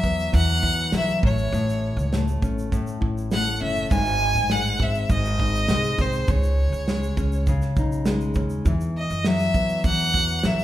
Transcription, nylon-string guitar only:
0.00 0.32 E3 medium
0.00 0.91 F#3 medium
0.00 1.29 B3 medium
0.33 3.83 E3 medium
0.63 3.00 E4 medium
0.92 1.28 F#3 medium
1.23 1.52 A2 medium
1.53 2.71 A2 medium
2.12 3.31 A3 medium
2.43 3.60 C#4 medium
2.73 3.91 A2 medium
3.01 3.96 E4 medium
3.33 3.97 A3 medium
3.61 3.97 C#4 medium
3.91 5.10 G#2 medium
4.51 5.70 G#3 medium
4.81 5.99 C4 medium
5.11 6.29 G#2 medium
5.41 7.21 D#4 medium
5.71 6.89 G#3 medium
6.00 6.35 C4 medium
6.29 7.47 C#3 medium
6.90 8.06 G#3 medium
7.18 8.35 C#4 medium
7.48 8.73 C#3 medium
7.79 8.73 D#4 medium
8.07 8.72 G#3 medium
8.36 8.72 C#4 medium
8.67 9.86 E3 medium
9.26 10.44 F#3 medium
9.55 10.63 B3 medium
9.86 10.63 E3 medium
10.15 10.63 F#4 medium
10.45 10.63 F#3 medium

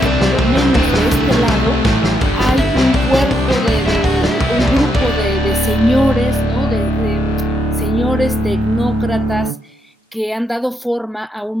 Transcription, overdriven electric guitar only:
0.04 0.29 D4 medium
0.04 0.33 D5 loud
0.31 0.73 C4 medium
0.31 0.76 C5 loud
0.77 0.85 C4 medium
0.77 0.85 C5 medium
0.88 0.95 B3 medium
0.88 0.97 B4 medium
0.97 2.00 A3 medium
0.97 2.04 A4 medium
2.59 2.93 E4 medium
2.59 2.95 E5 medium
2.95 3.46 D4 medium
2.95 3.51 D5 medium
3.48 3.66 C4 medium
3.48 3.67 C5 medium
3.67 3.72 D4 medium
3.67 3.73 D5 loud
3.86 4.03 E4 medium
3.86 4.04 E5 medium
4.03 4.20 F#4 medium
4.03 4.22 F#5 medium
4.24 4.74 E4 medium
4.24 4.73 E5 medium
4.95 9.43 D5 medium

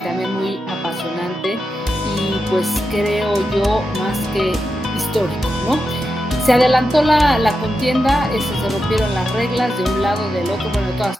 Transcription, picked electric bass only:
1.86 2.28 G#1 loud
2.32 2.47 G#1 medium
2.46 2.74 G#2 medium
2.90 3.46 D#2 medium
3.49 3.65 B1 medium
3.65 3.93 G#1 loud
4.09 4.23 B1 medium
4.25 4.52 F#1 medium
4.69 4.83 D#2 medium
4.84 5.12 G#1 loud
5.14 5.27 G#1 loud
5.28 5.42 F#1 medium
5.42 5.84 E1 loud
5.87 6.04 E1 medium
6.02 6.30 E2 medium
6.45 7.01 B1 medium
7.05 7.20 G#1 loud
7.20 7.48 E1 loud
7.64 7.78 G#1 medium
7.78 8.06 D#2 medium
8.24 8.37 B1 medium
8.38 8.66 E1 medium
8.67 8.81 E1 medium
8.83 8.97 A#1 medium
8.98 9.39 B1 loud
9.41 9.58 B1 medium
9.56 9.84 B2 medium
10.00 10.56 F#2 medium
10.59 10.75 D#2 loud
10.75 11.02 B1 loud

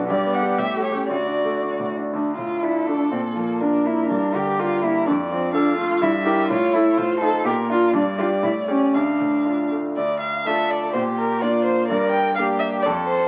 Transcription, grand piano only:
0.00 0.12 B1 soft
0.00 0.12 B3 soft
0.00 0.12 D4 soft
0.00 0.12 F#4 soft
0.10 0.57 G2 soft
0.26 0.52 B3 soft
0.42 0.57 D4 soft
0.42 0.57 G4 soft
0.58 1.08 A2 soft
0.76 1.03 A3 soft
0.92 1.08 C#4 soft
0.92 1.08 G4 soft
1.09 2.10 D2 soft
1.27 1.55 D4 soft
1.45 1.72 A3 soft
1.62 1.90 D4 soft
1.79 2.07 A2 soft
1.97 2.13 D4 soft
2.13 3.08 D2 soft
2.38 2.77 A2 soft
2.62 2.84 D4 soft
2.62 2.85 F4 soft
2.88 3.12 A3 soft
3.12 4.07 A#2 soft
3.35 3.75 F3 soft
3.61 3.83 D4 soft
3.61 3.83 F4 soft
3.85 4.10 A#3 soft
4.10 5.04 G2 soft
4.34 4.73 D3 soft
4.59 4.80 D4 soft
4.59 4.81 G4 soft
4.82 5.06 A#3 soft
5.07 5.99 F2 soft
5.31 5.69 F3 soft
5.54 5.75 F4 soft
5.54 5.76 A4 soft
5.78 6.02 A3 soft
6.01 6.48 G2 medium
6.26 6.47 E4 soft
6.26 6.48 A#4 soft
6.50 6.96 A2 medium
6.75 6.96 E4 soft
6.75 6.96 A4 soft
6.98 7.44 A2 soft
7.22 7.43 D#4 soft
7.22 7.44 F4 soft
7.45 7.92 A#2 soft
7.69 7.91 D4 soft
7.69 7.91 F4 soft
7.93 8.41 G2 medium
8.18 8.41 D4 soft
8.18 8.41 G4 soft
8.43 8.92 A2 soft
8.68 8.91 C#4 soft
8.68 8.91 G4 soft
8.94 9.93 D2 soft
9.20 9.61 A2 soft
9.45 9.68 D4 soft
9.45 9.68 F4 soft
9.71 9.96 A3 soft
9.97 10.44 D2 soft
10.46 10.90 A3 soft
10.46 10.90 D4 soft
10.46 10.90 F4 soft
10.94 11.40 A#2 soft
11.42 11.86 A#3 soft
11.42 11.86 D4 soft
11.42 11.86 F4 soft
11.90 12.36 G2 medium
12.38 12.81 A#3 soft
12.38 12.81 D4 soft
12.38 12.82 G4 soft
12.86 13.28 F2 medium

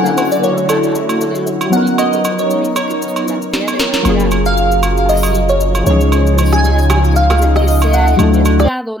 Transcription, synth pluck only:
0.00 0.33 F#5 loud
0.32 0.44 D5 medium
0.44 0.55 C#5 medium
0.70 1.43 A4 medium
1.73 1.84 F#5 loud
1.99 2.40 D#5 loud
2.39 2.74 C#5 medium
2.77 3.25 C#5 medium
3.74 3.80 C#5 medium
3.80 4.48 A#4 medium
4.46 5.11 F5 loud
5.09 5.50 D#5 medium
5.49 5.86 C#5 medium
5.87 6.55 C#5 medium
6.53 7.18 G#5 loud
7.16 7.53 F5 loud
7.57 7.95 D#5 loud
7.94 8.62 F#5 medium
8.60 8.68 D5 medium

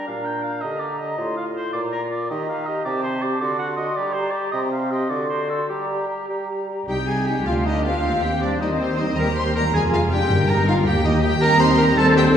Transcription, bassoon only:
0.08 0.62 A#2 soft
0.64 1.17 D3 medium
1.18 1.73 A2 medium
1.74 2.29 A#2 medium
2.31 2.79 D#3 medium
2.86 3.34 C3 medium
3.41 3.90 D3 medium
3.97 4.47 G3 medium
4.53 5.04 C3 medium
5.10 5.62 D3 medium
5.70 6.14 G3 medium
6.30 6.82 G3 soft

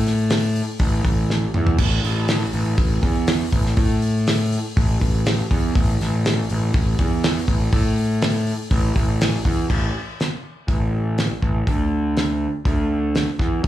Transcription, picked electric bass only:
0.00 0.60 A2 medium
0.80 1.00 A1 loud
1.05 1.45 A1 medium
1.56 1.75 E2 loud
1.78 1.99 A1 loud
2.04 2.44 A1 medium
2.54 2.74 A1 loud
2.78 2.98 A1 loud
3.03 3.42 E2 medium
3.53 3.72 A1 medium
3.77 4.56 A2 medium
4.77 4.96 A1 loud
5.01 5.40 A1 loud
5.51 5.70 E2 loud
5.76 5.95 A1 loud
6.02 6.40 A1 medium
6.51 6.70 A1 loud
6.74 6.93 A1 loud
6.99 7.38 E2 loud
7.48 7.67 A1 medium
7.73 8.51 A2 medium
8.71 8.90 A1 loud
8.96 9.35 A1 medium
9.45 9.65 E2 medium
9.70 9.89 A1 medium
10.68 11.27 A1 medium
11.42 11.62 A1 medium
11.68 12.46 D2 medium
12.65 13.24 D2 loud
13.39 13.59 E2 medium
13.63 13.68 F#2 medium

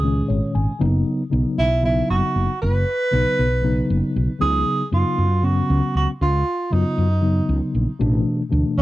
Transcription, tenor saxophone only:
0.00 0.55 G#4 loud
1.59 1.83 E4 medium
1.85 2.09 E4 medium
2.11 2.58 F#4 medium
2.62 4.12 B4 loud
4.41 4.89 G#4 loud
4.94 5.47 F4 medium
5.45 5.96 F#4 medium
5.97 6.08 F#4 medium
6.22 6.75 F4 medium
6.73 7.75 D#4 medium
8.78 8.82 C#4 medium

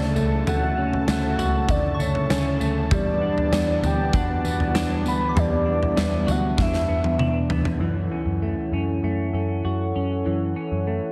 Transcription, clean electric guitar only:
0.00 0.14 A3 medium
0.00 1.38 F#4 medium
0.16 0.46 A3 medium
0.47 1.06 A3 medium
0.77 1.69 C#4 medium
1.08 1.98 A3 medium
1.39 4.89 F#4 medium
1.99 2.59 A3 medium
2.30 2.97 C#4 medium
2.60 2.97 A3 medium
2.91 5.34 G3 medium
3.21 4.12 D4 medium
3.52 4.43 B3 medium
4.13 4.73 D4 medium
4.44 5.04 B3 medium
4.74 5.65 D4 medium
5.05 5.95 B3 medium
5.35 7.80 G3 medium
5.66 6.56 D4 medium
5.96 6.87 B3 medium
6.27 9.64 F#4 medium
6.57 7.18 D4 medium
6.88 7.49 B3 medium
7.19 7.87 D4 medium
7.50 7.87 B3 medium
7.80 10.25 E3 medium
8.12 8.72 C#4 soft
8.42 9.03 A3 medium
8.73 9.33 C#4 medium
9.04 10.86 A3 medium
9.34 9.95 C#4 medium
9.65 11.12 F#4 medium
9.96 10.55 C#4 soft
10.26 11.12 E3 medium
10.56 11.12 C#4 soft
10.87 11.12 A3 medium

